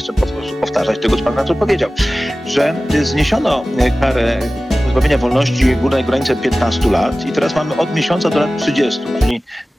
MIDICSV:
0, 0, Header, 1, 6, 480
1, 0, Start_track
1, 0, Tempo, 603015
1, 136, Time_signature, 6, 3, 24, 8
1, 7407, End_track
2, 0, Start_track
2, 0, Title_t, "Five-string banjo"
2, 0, Program_c, 0, 105
2, 624, Note_on_c, 0, 73, 72
2, 1105, Note_on_c, 0, 76, 78
2, 1119, Note_off_c, 0, 73, 0
2, 1336, Note_off_c, 0, 76, 0
2, 1340, Note_on_c, 0, 78, 78
2, 1815, Note_off_c, 0, 78, 0
2, 1825, Note_on_c, 0, 78, 75
2, 2049, Note_off_c, 0, 78, 0
2, 2072, Note_on_c, 0, 76, 92
2, 2544, Note_off_c, 0, 76, 0
2, 2547, Note_on_c, 0, 80, 91
2, 2771, Note_off_c, 0, 80, 0
2, 2791, Note_on_c, 0, 78, 81
2, 3013, Note_off_c, 0, 78, 0
2, 3029, Note_on_c, 0, 78, 98
2, 3252, Note_off_c, 0, 78, 0
2, 3273, Note_on_c, 0, 76, 83
2, 3494, Note_off_c, 0, 76, 0
2, 3514, Note_on_c, 0, 74, 81
2, 3743, Note_off_c, 0, 74, 0
2, 3746, Note_on_c, 0, 76, 78
2, 4227, Note_on_c, 0, 78, 84
2, 4241, Note_off_c, 0, 76, 0
2, 4914, Note_off_c, 0, 78, 0
2, 4942, Note_on_c, 0, 80, 89
2, 5189, Note_off_c, 0, 80, 0
2, 5192, Note_on_c, 0, 78, 83
2, 5874, Note_off_c, 0, 78, 0
2, 5906, Note_on_c, 0, 80, 88
2, 6619, Note_on_c, 0, 76, 82
2, 6827, Note_off_c, 0, 80, 0
2, 6841, Note_off_c, 0, 76, 0
2, 6858, Note_on_c, 0, 76, 92
2, 7250, Note_off_c, 0, 76, 0
2, 7281, Note_on_c, 0, 76, 75
2, 7333, Note_off_c, 0, 76, 0
2, 7336, Note_on_c, 0, 78, 99
2, 7407, Note_off_c, 0, 78, 0
2, 7407, End_track
3, 0, Start_track
3, 0, Title_t, "Mandolin"
3, 0, Program_c, 1, 25
3, 0, Note_on_c, 1, 66, 69
3, 126, Note_off_c, 1, 66, 0
3, 136, Note_on_c, 1, 64, 66
3, 373, Note_off_c, 1, 64, 0
3, 381, Note_on_c, 1, 66, 58
3, 612, Note_off_c, 1, 66, 0
3, 621, Note_on_c, 1, 66, 63
3, 857, Note_off_c, 1, 66, 0
3, 862, Note_on_c, 1, 68, 64
3, 1097, Note_off_c, 1, 68, 0
3, 1100, Note_on_c, 1, 66, 59
3, 1574, Note_off_c, 1, 66, 0
3, 1584, Note_on_c, 1, 64, 68
3, 1820, Note_off_c, 1, 64, 0
3, 1826, Note_on_c, 1, 66, 60
3, 2062, Note_off_c, 1, 66, 0
3, 2070, Note_on_c, 1, 66, 65
3, 2304, Note_off_c, 1, 66, 0
3, 2308, Note_on_c, 1, 68, 67
3, 2543, Note_off_c, 1, 68, 0
3, 2551, Note_on_c, 1, 66, 61
3, 3021, Note_off_c, 1, 66, 0
3, 3031, Note_on_c, 1, 64, 77
3, 3265, Note_off_c, 1, 64, 0
3, 3271, Note_on_c, 1, 66, 60
3, 3498, Note_off_c, 1, 66, 0
3, 3508, Note_on_c, 1, 66, 70
3, 3741, Note_off_c, 1, 66, 0
3, 3745, Note_on_c, 1, 68, 67
3, 3982, Note_off_c, 1, 68, 0
3, 3988, Note_on_c, 1, 66, 69
3, 4458, Note_off_c, 1, 66, 0
3, 4468, Note_on_c, 1, 64, 80
3, 4702, Note_off_c, 1, 64, 0
3, 4706, Note_on_c, 1, 66, 65
3, 4939, Note_off_c, 1, 66, 0
3, 4948, Note_on_c, 1, 66, 73
3, 5182, Note_off_c, 1, 66, 0
3, 5186, Note_on_c, 1, 68, 74
3, 5420, Note_off_c, 1, 68, 0
3, 5425, Note_on_c, 1, 66, 66
3, 5894, Note_off_c, 1, 66, 0
3, 5906, Note_on_c, 1, 64, 78
3, 6138, Note_off_c, 1, 64, 0
3, 6142, Note_on_c, 1, 66, 69
3, 6372, Note_off_c, 1, 66, 0
3, 6382, Note_on_c, 1, 66, 73
3, 6615, Note_off_c, 1, 66, 0
3, 6619, Note_on_c, 1, 68, 78
3, 6853, Note_off_c, 1, 68, 0
3, 6856, Note_on_c, 1, 66, 65
3, 7324, Note_off_c, 1, 66, 0
3, 7407, End_track
4, 0, Start_track
4, 0, Title_t, "Steel-string acoustic guitar"
4, 0, Program_c, 2, 25
4, 0, Note_on_c, 2, 57, 40
4, 0, Note_on_c, 2, 61, 47
4, 0, Note_on_c, 2, 66, 46
4, 128, Note_off_c, 2, 57, 0
4, 133, Note_off_c, 2, 66, 0
4, 134, Note_off_c, 2, 61, 0
4, 134, Note_on_c, 2, 50, 81
4, 138, Note_on_c, 2, 57, 73
4, 143, Note_on_c, 2, 61, 80
4, 147, Note_on_c, 2, 66, 90
4, 610, Note_off_c, 2, 50, 0
4, 616, Note_off_c, 2, 57, 0
4, 620, Note_on_c, 2, 50, 60
4, 623, Note_off_c, 2, 61, 0
4, 625, Note_off_c, 2, 66, 0
4, 625, Note_on_c, 2, 57, 59
4, 631, Note_on_c, 2, 61, 70
4, 634, Note_on_c, 2, 66, 62
4, 850, Note_off_c, 2, 66, 0
4, 856, Note_off_c, 2, 61, 0
4, 860, Note_on_c, 2, 66, 65
4, 861, Note_off_c, 2, 50, 0
4, 861, Note_off_c, 2, 57, 0
4, 866, Note_on_c, 2, 61, 69
4, 870, Note_on_c, 2, 57, 54
4, 872, Note_on_c, 2, 50, 56
4, 1330, Note_off_c, 2, 66, 0
4, 1337, Note_off_c, 2, 61, 0
4, 1339, Note_on_c, 2, 66, 44
4, 1346, Note_off_c, 2, 57, 0
4, 1346, Note_on_c, 2, 61, 49
4, 1349, Note_off_c, 2, 50, 0
4, 1355, Note_on_c, 2, 57, 44
4, 1580, Note_on_c, 2, 40, 63
4, 1582, Note_off_c, 2, 66, 0
4, 1582, Note_on_c, 2, 47, 62
4, 1586, Note_off_c, 2, 57, 0
4, 1586, Note_off_c, 2, 61, 0
4, 1586, Note_on_c, 2, 52, 72
4, 1589, Note_on_c, 2, 56, 74
4, 1591, Note_on_c, 2, 59, 68
4, 1594, Note_on_c, 2, 66, 69
4, 1803, Note_off_c, 2, 52, 0
4, 1812, Note_off_c, 2, 56, 0
4, 1813, Note_on_c, 2, 52, 57
4, 1818, Note_off_c, 2, 59, 0
4, 1822, Note_on_c, 2, 56, 50
4, 1823, Note_off_c, 2, 40, 0
4, 1824, Note_off_c, 2, 47, 0
4, 1824, Note_off_c, 2, 66, 0
4, 1828, Note_on_c, 2, 59, 52
4, 1834, Note_on_c, 2, 66, 56
4, 1926, Note_off_c, 2, 66, 0
4, 1935, Note_off_c, 2, 59, 0
4, 1936, Note_on_c, 2, 66, 43
4, 1939, Note_off_c, 2, 52, 0
4, 1942, Note_off_c, 2, 56, 0
4, 1944, Note_on_c, 2, 59, 37
4, 1951, Note_on_c, 2, 56, 42
4, 1955, Note_on_c, 2, 52, 34
4, 2169, Note_off_c, 2, 66, 0
4, 2174, Note_off_c, 2, 59, 0
4, 2179, Note_on_c, 2, 66, 45
4, 2181, Note_off_c, 2, 56, 0
4, 2183, Note_on_c, 2, 59, 44
4, 2186, Note_off_c, 2, 52, 0
4, 2190, Note_on_c, 2, 56, 42
4, 2196, Note_on_c, 2, 52, 37
4, 2291, Note_off_c, 2, 52, 0
4, 2294, Note_off_c, 2, 56, 0
4, 2298, Note_on_c, 2, 40, 72
4, 2298, Note_on_c, 2, 47, 65
4, 2299, Note_off_c, 2, 59, 0
4, 2301, Note_off_c, 2, 66, 0
4, 2301, Note_on_c, 2, 52, 73
4, 2304, Note_on_c, 2, 56, 75
4, 2309, Note_on_c, 2, 59, 73
4, 2310, Note_on_c, 2, 66, 77
4, 2521, Note_off_c, 2, 52, 0
4, 2531, Note_on_c, 2, 52, 51
4, 2532, Note_off_c, 2, 56, 0
4, 2537, Note_off_c, 2, 59, 0
4, 2539, Note_off_c, 2, 66, 0
4, 2542, Note_on_c, 2, 56, 46
4, 2543, Note_off_c, 2, 40, 0
4, 2543, Note_off_c, 2, 47, 0
4, 2546, Note_on_c, 2, 59, 51
4, 2548, Note_on_c, 2, 66, 51
4, 2647, Note_off_c, 2, 66, 0
4, 2654, Note_off_c, 2, 59, 0
4, 2656, Note_on_c, 2, 66, 45
4, 2660, Note_off_c, 2, 52, 0
4, 2660, Note_off_c, 2, 56, 0
4, 2663, Note_on_c, 2, 59, 47
4, 2670, Note_on_c, 2, 56, 44
4, 2675, Note_on_c, 2, 52, 37
4, 2887, Note_off_c, 2, 66, 0
4, 2890, Note_off_c, 2, 59, 0
4, 2896, Note_on_c, 2, 66, 46
4, 2898, Note_off_c, 2, 56, 0
4, 2900, Note_on_c, 2, 59, 46
4, 2901, Note_off_c, 2, 52, 0
4, 2908, Note_on_c, 2, 56, 47
4, 2910, Note_on_c, 2, 52, 41
4, 3011, Note_off_c, 2, 59, 0
4, 3017, Note_off_c, 2, 52, 0
4, 3017, Note_on_c, 2, 47, 66
4, 3017, Note_on_c, 2, 54, 67
4, 3018, Note_off_c, 2, 66, 0
4, 3021, Note_on_c, 2, 59, 77
4, 3022, Note_off_c, 2, 56, 0
4, 3025, Note_on_c, 2, 62, 70
4, 3028, Note_on_c, 2, 66, 83
4, 3029, Note_on_c, 2, 73, 72
4, 3253, Note_off_c, 2, 59, 0
4, 3259, Note_off_c, 2, 62, 0
4, 3262, Note_on_c, 2, 59, 57
4, 3263, Note_off_c, 2, 47, 0
4, 3263, Note_off_c, 2, 54, 0
4, 3263, Note_off_c, 2, 66, 0
4, 3269, Note_off_c, 2, 73, 0
4, 3269, Note_on_c, 2, 62, 57
4, 3272, Note_on_c, 2, 66, 58
4, 3279, Note_on_c, 2, 73, 62
4, 3366, Note_off_c, 2, 73, 0
4, 3375, Note_on_c, 2, 73, 47
4, 3377, Note_off_c, 2, 66, 0
4, 3380, Note_off_c, 2, 62, 0
4, 3386, Note_off_c, 2, 59, 0
4, 3386, Note_on_c, 2, 66, 41
4, 3390, Note_on_c, 2, 62, 41
4, 3394, Note_on_c, 2, 59, 38
4, 3616, Note_off_c, 2, 73, 0
4, 3622, Note_off_c, 2, 66, 0
4, 3625, Note_on_c, 2, 73, 45
4, 3626, Note_off_c, 2, 62, 0
4, 3631, Note_off_c, 2, 59, 0
4, 3631, Note_on_c, 2, 66, 51
4, 3635, Note_on_c, 2, 62, 43
4, 3642, Note_on_c, 2, 59, 47
4, 3741, Note_off_c, 2, 59, 0
4, 3742, Note_off_c, 2, 62, 0
4, 3745, Note_off_c, 2, 66, 0
4, 3745, Note_on_c, 2, 47, 67
4, 3745, Note_on_c, 2, 54, 75
4, 3747, Note_off_c, 2, 73, 0
4, 3750, Note_on_c, 2, 59, 77
4, 3751, Note_on_c, 2, 62, 83
4, 3755, Note_on_c, 2, 66, 77
4, 3756, Note_on_c, 2, 73, 80
4, 3975, Note_off_c, 2, 59, 0
4, 3982, Note_off_c, 2, 62, 0
4, 3985, Note_on_c, 2, 59, 49
4, 3986, Note_off_c, 2, 66, 0
4, 3987, Note_off_c, 2, 47, 0
4, 3987, Note_off_c, 2, 54, 0
4, 3992, Note_off_c, 2, 73, 0
4, 3992, Note_on_c, 2, 62, 55
4, 3995, Note_on_c, 2, 66, 57
4, 4001, Note_on_c, 2, 73, 55
4, 4095, Note_off_c, 2, 73, 0
4, 4100, Note_off_c, 2, 66, 0
4, 4105, Note_on_c, 2, 73, 45
4, 4106, Note_off_c, 2, 62, 0
4, 4107, Note_off_c, 2, 59, 0
4, 4109, Note_on_c, 2, 66, 44
4, 4115, Note_on_c, 2, 62, 42
4, 4122, Note_on_c, 2, 59, 41
4, 4336, Note_off_c, 2, 73, 0
4, 4345, Note_off_c, 2, 66, 0
4, 4345, Note_on_c, 2, 73, 57
4, 4349, Note_off_c, 2, 62, 0
4, 4354, Note_on_c, 2, 66, 52
4, 4355, Note_off_c, 2, 59, 0
4, 4358, Note_on_c, 2, 62, 50
4, 4364, Note_on_c, 2, 59, 47
4, 4464, Note_off_c, 2, 59, 0
4, 4467, Note_off_c, 2, 73, 0
4, 4467, Note_on_c, 2, 40, 72
4, 4469, Note_off_c, 2, 66, 0
4, 4469, Note_on_c, 2, 52, 74
4, 4471, Note_off_c, 2, 62, 0
4, 4474, Note_on_c, 2, 56, 76
4, 4474, Note_on_c, 2, 59, 72
4, 4477, Note_on_c, 2, 64, 83
4, 4479, Note_on_c, 2, 66, 75
4, 4692, Note_off_c, 2, 56, 0
4, 4698, Note_off_c, 2, 59, 0
4, 4702, Note_on_c, 2, 56, 54
4, 4704, Note_off_c, 2, 66, 0
4, 4707, Note_off_c, 2, 40, 0
4, 4707, Note_on_c, 2, 59, 66
4, 4708, Note_off_c, 2, 52, 0
4, 4709, Note_off_c, 2, 64, 0
4, 4713, Note_on_c, 2, 66, 65
4, 4719, Note_on_c, 2, 64, 61
4, 4818, Note_off_c, 2, 64, 0
4, 4823, Note_off_c, 2, 66, 0
4, 4824, Note_off_c, 2, 56, 0
4, 4827, Note_off_c, 2, 59, 0
4, 4827, Note_on_c, 2, 64, 46
4, 4832, Note_on_c, 2, 66, 40
4, 4839, Note_on_c, 2, 59, 43
4, 4844, Note_on_c, 2, 56, 39
4, 5057, Note_off_c, 2, 64, 0
4, 5065, Note_off_c, 2, 66, 0
4, 5067, Note_on_c, 2, 64, 52
4, 5069, Note_off_c, 2, 59, 0
4, 5072, Note_off_c, 2, 56, 0
4, 5075, Note_on_c, 2, 66, 50
4, 5078, Note_on_c, 2, 59, 45
4, 5082, Note_on_c, 2, 56, 42
4, 5181, Note_off_c, 2, 56, 0
4, 5183, Note_off_c, 2, 59, 0
4, 5184, Note_on_c, 2, 40, 77
4, 5185, Note_off_c, 2, 66, 0
4, 5186, Note_off_c, 2, 64, 0
4, 5186, Note_on_c, 2, 52, 79
4, 5191, Note_on_c, 2, 56, 78
4, 5193, Note_on_c, 2, 59, 73
4, 5194, Note_on_c, 2, 64, 85
4, 5194, Note_on_c, 2, 66, 80
4, 5417, Note_off_c, 2, 56, 0
4, 5424, Note_off_c, 2, 40, 0
4, 5425, Note_off_c, 2, 52, 0
4, 5426, Note_off_c, 2, 59, 0
4, 5426, Note_on_c, 2, 56, 49
4, 5429, Note_off_c, 2, 64, 0
4, 5429, Note_off_c, 2, 66, 0
4, 5435, Note_on_c, 2, 59, 63
4, 5440, Note_on_c, 2, 66, 62
4, 5445, Note_on_c, 2, 64, 54
4, 5535, Note_off_c, 2, 64, 0
4, 5541, Note_off_c, 2, 66, 0
4, 5545, Note_off_c, 2, 56, 0
4, 5545, Note_on_c, 2, 64, 51
4, 5547, Note_off_c, 2, 59, 0
4, 5551, Note_on_c, 2, 66, 45
4, 5556, Note_on_c, 2, 59, 46
4, 5561, Note_on_c, 2, 56, 43
4, 5774, Note_off_c, 2, 64, 0
4, 5778, Note_off_c, 2, 66, 0
4, 5783, Note_off_c, 2, 59, 0
4, 5783, Note_on_c, 2, 64, 58
4, 5787, Note_on_c, 2, 66, 53
4, 5790, Note_off_c, 2, 56, 0
4, 5792, Note_on_c, 2, 59, 51
4, 5799, Note_on_c, 2, 56, 53
4, 5900, Note_off_c, 2, 56, 0
4, 5903, Note_off_c, 2, 59, 0
4, 5903, Note_off_c, 2, 64, 0
4, 5905, Note_off_c, 2, 66, 0
4, 5905, Note_on_c, 2, 40, 74
4, 5908, Note_on_c, 2, 52, 80
4, 5910, Note_on_c, 2, 56, 71
4, 5913, Note_on_c, 2, 59, 78
4, 5917, Note_on_c, 2, 64, 83
4, 5917, Note_on_c, 2, 66, 81
4, 6129, Note_off_c, 2, 56, 0
4, 6138, Note_off_c, 2, 59, 0
4, 6139, Note_on_c, 2, 56, 62
4, 6140, Note_off_c, 2, 66, 0
4, 6143, Note_off_c, 2, 40, 0
4, 6144, Note_off_c, 2, 52, 0
4, 6144, Note_off_c, 2, 64, 0
4, 6147, Note_on_c, 2, 59, 55
4, 6149, Note_on_c, 2, 66, 60
4, 6153, Note_on_c, 2, 64, 76
4, 6247, Note_off_c, 2, 64, 0
4, 6254, Note_off_c, 2, 66, 0
4, 6256, Note_on_c, 2, 64, 45
4, 6258, Note_off_c, 2, 59, 0
4, 6260, Note_off_c, 2, 56, 0
4, 6263, Note_on_c, 2, 66, 41
4, 6268, Note_on_c, 2, 59, 42
4, 6272, Note_on_c, 2, 56, 40
4, 6485, Note_off_c, 2, 64, 0
4, 6494, Note_on_c, 2, 64, 60
4, 6495, Note_off_c, 2, 66, 0
4, 6499, Note_off_c, 2, 59, 0
4, 6505, Note_off_c, 2, 56, 0
4, 6505, Note_on_c, 2, 66, 54
4, 6508, Note_on_c, 2, 59, 51
4, 6513, Note_on_c, 2, 56, 49
4, 6612, Note_off_c, 2, 56, 0
4, 6615, Note_off_c, 2, 59, 0
4, 6615, Note_off_c, 2, 66, 0
4, 6616, Note_off_c, 2, 64, 0
4, 6616, Note_on_c, 2, 52, 79
4, 6617, Note_on_c, 2, 40, 77
4, 6621, Note_on_c, 2, 56, 86
4, 6624, Note_on_c, 2, 66, 90
4, 6625, Note_on_c, 2, 59, 86
4, 6625, Note_on_c, 2, 64, 90
4, 6843, Note_off_c, 2, 56, 0
4, 6850, Note_off_c, 2, 59, 0
4, 6852, Note_off_c, 2, 66, 0
4, 6852, Note_on_c, 2, 56, 56
4, 6856, Note_off_c, 2, 40, 0
4, 6856, Note_off_c, 2, 52, 0
4, 6860, Note_off_c, 2, 64, 0
4, 6860, Note_on_c, 2, 59, 58
4, 6862, Note_on_c, 2, 66, 61
4, 6871, Note_on_c, 2, 64, 66
4, 6964, Note_off_c, 2, 64, 0
4, 6970, Note_off_c, 2, 66, 0
4, 6974, Note_off_c, 2, 56, 0
4, 6974, Note_on_c, 2, 64, 56
4, 6978, Note_off_c, 2, 59, 0
4, 6979, Note_on_c, 2, 66, 58
4, 6986, Note_on_c, 2, 59, 59
4, 6989, Note_on_c, 2, 56, 47
4, 7201, Note_off_c, 2, 64, 0
4, 7206, Note_off_c, 2, 66, 0
4, 7210, Note_on_c, 2, 64, 64
4, 7211, Note_off_c, 2, 59, 0
4, 7215, Note_off_c, 2, 56, 0
4, 7215, Note_on_c, 2, 66, 61
4, 7220, Note_on_c, 2, 59, 61
4, 7225, Note_on_c, 2, 56, 59
4, 7328, Note_off_c, 2, 56, 0
4, 7330, Note_off_c, 2, 66, 0
4, 7330, Note_on_c, 2, 45, 72
4, 7331, Note_on_c, 2, 50, 77
4, 7332, Note_off_c, 2, 64, 0
4, 7333, Note_off_c, 2, 59, 0
4, 7337, Note_on_c, 2, 57, 85
4, 7339, Note_on_c, 2, 62, 81
4, 7340, Note_on_c, 2, 66, 79
4, 7407, Note_off_c, 2, 45, 0
4, 7407, Note_off_c, 2, 50, 0
4, 7407, Note_off_c, 2, 57, 0
4, 7407, Note_off_c, 2, 62, 0
4, 7407, Note_off_c, 2, 66, 0
4, 7407, End_track
5, 0, Start_track
5, 0, Title_t, "Upright bass"
5, 0, Program_c, 3, 32
5, 138, Note_on_c, 3, 38, 78
5, 705, Note_off_c, 3, 38, 0
5, 863, Note_on_c, 3, 38, 95
5, 1429, Note_off_c, 3, 38, 0
5, 1585, Note_on_c, 3, 40, 71
5, 2151, Note_off_c, 3, 40, 0
5, 2307, Note_on_c, 3, 40, 86
5, 2684, Note_off_c, 3, 40, 0
5, 2789, Note_on_c, 3, 52, 80
5, 2977, Note_off_c, 3, 52, 0
5, 3027, Note_on_c, 3, 35, 82
5, 3592, Note_off_c, 3, 35, 0
5, 3747, Note_on_c, 3, 35, 87
5, 4124, Note_off_c, 3, 35, 0
5, 4226, Note_on_c, 3, 47, 90
5, 4415, Note_off_c, 3, 47, 0
5, 4467, Note_on_c, 3, 40, 83
5, 5030, Note_off_c, 3, 40, 0
5, 5187, Note_on_c, 3, 40, 98
5, 5561, Note_off_c, 3, 40, 0
5, 5664, Note_on_c, 3, 52, 88
5, 5852, Note_off_c, 3, 52, 0
5, 7331, Note_on_c, 3, 45, 83
5, 7407, Note_off_c, 3, 45, 0
5, 7407, End_track
6, 0, Start_track
6, 0, Title_t, "Drums"
6, 139, Note_on_c, 9, 36, 94
6, 139, Note_on_c, 9, 42, 67
6, 218, Note_off_c, 9, 36, 0
6, 219, Note_off_c, 9, 42, 0
6, 382, Note_on_c, 9, 42, 56
6, 461, Note_off_c, 9, 42, 0
6, 622, Note_on_c, 9, 42, 59
6, 702, Note_off_c, 9, 42, 0
6, 862, Note_on_c, 9, 36, 67
6, 862, Note_on_c, 9, 38, 97
6, 862, Note_on_c, 9, 42, 70
6, 941, Note_off_c, 9, 38, 0
6, 941, Note_off_c, 9, 42, 0
6, 942, Note_off_c, 9, 36, 0
6, 1104, Note_on_c, 9, 42, 60
6, 1183, Note_off_c, 9, 42, 0
6, 1345, Note_on_c, 9, 42, 54
6, 1425, Note_off_c, 9, 42, 0
6, 1585, Note_on_c, 9, 36, 87
6, 1585, Note_on_c, 9, 42, 69
6, 1588, Note_on_c, 9, 54, 65
6, 1664, Note_off_c, 9, 36, 0
6, 1664, Note_off_c, 9, 42, 0
6, 1667, Note_off_c, 9, 54, 0
6, 1826, Note_on_c, 9, 42, 54
6, 1906, Note_off_c, 9, 42, 0
6, 1949, Note_on_c, 9, 54, 21
6, 2029, Note_off_c, 9, 54, 0
6, 2064, Note_on_c, 9, 54, 67
6, 2068, Note_on_c, 9, 42, 49
6, 2143, Note_off_c, 9, 54, 0
6, 2148, Note_off_c, 9, 42, 0
6, 2307, Note_on_c, 9, 38, 89
6, 2307, Note_on_c, 9, 42, 74
6, 2386, Note_off_c, 9, 38, 0
6, 2386, Note_off_c, 9, 42, 0
6, 2547, Note_on_c, 9, 36, 69
6, 2548, Note_on_c, 9, 42, 53
6, 2548, Note_on_c, 9, 54, 78
6, 2627, Note_off_c, 9, 36, 0
6, 2627, Note_off_c, 9, 42, 0
6, 2627, Note_off_c, 9, 54, 0
6, 2671, Note_on_c, 9, 54, 25
6, 2751, Note_off_c, 9, 54, 0
6, 2786, Note_on_c, 9, 42, 54
6, 2865, Note_off_c, 9, 42, 0
6, 2915, Note_on_c, 9, 54, 26
6, 2995, Note_off_c, 9, 54, 0
6, 3024, Note_on_c, 9, 42, 68
6, 3028, Note_on_c, 9, 36, 92
6, 3032, Note_on_c, 9, 54, 75
6, 3104, Note_off_c, 9, 42, 0
6, 3107, Note_off_c, 9, 36, 0
6, 3111, Note_off_c, 9, 54, 0
6, 3268, Note_on_c, 9, 42, 54
6, 3347, Note_off_c, 9, 42, 0
6, 3392, Note_on_c, 9, 54, 26
6, 3472, Note_off_c, 9, 54, 0
6, 3508, Note_on_c, 9, 42, 61
6, 3511, Note_on_c, 9, 54, 82
6, 3587, Note_off_c, 9, 42, 0
6, 3591, Note_off_c, 9, 54, 0
6, 3745, Note_on_c, 9, 38, 100
6, 3745, Note_on_c, 9, 42, 73
6, 3824, Note_off_c, 9, 38, 0
6, 3824, Note_off_c, 9, 42, 0
6, 3986, Note_on_c, 9, 42, 54
6, 3988, Note_on_c, 9, 36, 69
6, 3991, Note_on_c, 9, 54, 90
6, 4065, Note_off_c, 9, 42, 0
6, 4067, Note_off_c, 9, 36, 0
6, 4071, Note_off_c, 9, 54, 0
6, 4117, Note_on_c, 9, 54, 25
6, 4197, Note_off_c, 9, 54, 0
6, 4226, Note_on_c, 9, 42, 56
6, 4305, Note_off_c, 9, 42, 0
6, 4351, Note_on_c, 9, 54, 30
6, 4430, Note_off_c, 9, 54, 0
6, 4465, Note_on_c, 9, 54, 89
6, 4467, Note_on_c, 9, 36, 97
6, 4467, Note_on_c, 9, 42, 79
6, 4545, Note_off_c, 9, 54, 0
6, 4546, Note_off_c, 9, 42, 0
6, 4547, Note_off_c, 9, 36, 0
6, 4707, Note_on_c, 9, 42, 54
6, 4787, Note_off_c, 9, 42, 0
6, 4832, Note_on_c, 9, 54, 28
6, 4911, Note_off_c, 9, 54, 0
6, 4947, Note_on_c, 9, 54, 88
6, 4948, Note_on_c, 9, 42, 59
6, 5027, Note_off_c, 9, 42, 0
6, 5027, Note_off_c, 9, 54, 0
6, 5185, Note_on_c, 9, 38, 97
6, 5185, Note_on_c, 9, 42, 85
6, 5265, Note_off_c, 9, 38, 0
6, 5265, Note_off_c, 9, 42, 0
6, 5422, Note_on_c, 9, 54, 103
6, 5426, Note_on_c, 9, 36, 73
6, 5427, Note_on_c, 9, 42, 56
6, 5501, Note_off_c, 9, 54, 0
6, 5505, Note_off_c, 9, 36, 0
6, 5506, Note_off_c, 9, 42, 0
6, 5543, Note_on_c, 9, 54, 29
6, 5623, Note_off_c, 9, 54, 0
6, 5665, Note_on_c, 9, 42, 63
6, 5745, Note_off_c, 9, 42, 0
6, 5782, Note_on_c, 9, 54, 30
6, 5861, Note_off_c, 9, 54, 0
6, 7330, Note_on_c, 9, 51, 75
6, 7333, Note_on_c, 9, 36, 99
6, 7335, Note_on_c, 9, 54, 93
6, 7407, Note_off_c, 9, 36, 0
6, 7407, Note_off_c, 9, 51, 0
6, 7407, Note_off_c, 9, 54, 0
6, 7407, End_track
0, 0, End_of_file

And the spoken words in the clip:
chcę powtarzać tego, co pan redaktor powiedział, że zniesiono karę pozbawienia wolności górnej granicy 15 lat i teraz mamy od miesiąca do lat 30, czyli